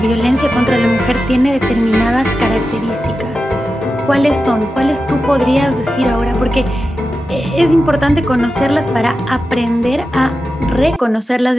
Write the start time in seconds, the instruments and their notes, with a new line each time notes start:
Already playing: upright bass D2, upright piano F3 F4 F5
0.03 cowbell, high conga, low agogo, long guiro, claves
0.19 upright piano A3 A4 C5, high conga
0.35 trumpet section F4 D5, cowbell, high conga, low timbale, low agogo, short guiro
0.51 upright bass A1, upright piano A3 A4 C5, high conga, low conga, low agogo, short guiro, claves
0.66 upright piano F3 F4 F5, trumpet section F4 C5, cowbell, high conga, long guiro
0.83 upright piano A3 A4 C5, high conga, low agogo
0.98 upright bass G1, upright piano F3 F4 F5, trumpet section D4 B4, cowbell, high conga, low timbale, low agogo, short guiro, claves
1.14 trumpet section E4 C5, cowbell, high conga, short guiro
1.61 upright bass G1, upright piano D4 F4 G4, trumpet section F4 G4 B4, cowbell, high conga, high timbale, long guiro, claves
1.93 upright bass G1, upright piano D4 F4 G4, trumpet section F4 G4 B4, cowbell, high conga, high timbale, long guiro, claves
2.25 upright bass G1, upright piano D4 F4 G4, trumpet section F4 G4 B4, cowbell, high conga, high timbale, long guiro, claves
2.40 upright bass G1, upright piano D4 F4 G4, trumpet section F4 G4 B4, cowbell, high conga, high timbale, long guiro, claves
2.56 upright piano D3 E3 B3, cowbell, high conga, low agogo, claves
2.73 high conga
2.87 upright piano E4 B4 C5 E5, cowbell, high conga, low timbale, low agogo
3.04 upright bass G2, high conga, low conga, low agogo, claves
3.19 cowbell, high conga, low conga
3.35 upright piano G4 C5 E5 G5, high conga, low agogo
3.50 upright bass A2, upright piano E4 B4 C5 E5, cowbell, high conga, low timbale, low agogo, claves
3.65 cowbell, high conga
3.81 upright piano B2 C3 G3 E4 A4 C5 E5, cowbell, high conga, low agogo
3.98 high conga, low agogo, claves
4.13 cowbell, high conga, low timbale
4.29 upright bass E2, upright piano C3 G3 B3 G4 C5 E5 G5, high conga, low agogo
4.45 upright piano E4 A4 C5 E5, cowbell, high conga, low agogo, claves
4.61 cowbell, high conga, low agogo
4.76 upright bass D2, upright piano G4 C5 E5 G5, cowbell, high conga, low timbale
4.92 cowbell, low agogo
5.07 upright piano E3 F3 C4, cowbell, high conga, low agogo, claves
5.24 upright piano B4 B5, high conga
5.39 upright piano A4 D5 F5 A5, cowbell, high conga, low timbale, low agogo
5.55 upright bass A1, upright piano E3 F3 C4, high conga, low conga, low agogo, claves
5.72 cowbell, high conga
5.87 upright piano F4 C5 D5 F5, high conga, low agogo
6.02 upright bass G1, upright piano G4 G5, cowbell, high conga, low timbale, low agogo, claves
6.19 cowbell
6.33 upright piano F3 A3 B3, cowbell, high conga, low agogo
6.51 high conga, low agogo, claves
6.66 cowbell, high conga, low timbale
6.82 upright bass D2, high conga, low agogo
6.97 upright piano F3 A3 B3, cowbell, high conga, low agogo, claves
7.13 cowbell, high bongo, high conga, low agogo
7.29 upright bass C2, cowbell, low bongo, high conga, low timbale
7.45 cowbell, low bongo, high conga, low agogo
7.60 upright piano D3 E3 B3, cowbell, high conga, low agogo, claves
7.77 high conga
7.93 cowbell, high conga, low timbale, low agogo
8.09 upright bass G2, high conga, low conga, low agogo, claves
8.24 cowbell, high conga
8.39 upright piano F4 F5, high conga, low agogo
8.55 upright bass A2, upright piano G4 C5 E5 G5, cowbell, high conga, low timbale, low agogo, claves
8.71 cowbell
8.86 upright piano C3 G3 B3, cowbell, high conga, low agogo
9.04 high conga, low agogo, claves
9.19 cowbell, high conga, low timbale
9.35 upright bass E2, high conga, low agogo
9.51 cowbell, high conga, low agogo, claves
9.67 cowbell, high conga, low agogo
9.82 upright bass D2, cowbell, high conga, low timbale
9.98 cowbell, low agogo
10.13 upright piano E3 F3 C4, cowbell, high conga, low agogo, claves
10.31 high conga
10.45 cowbell, high conga, low timbale, low agogo
10.62 upright bass A1, upright piano E3 F3 C4, high conga, low conga, low agogo, claves
10.77 cowbell, high conga
10.93 upright piano G5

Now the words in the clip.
violencia contra la mujer tiene determinadas características. ¿Cuáles son? ¿Cuáles tú podrías decir ahora? Porque eh, es importante conocerlas para aprender a reconocerlas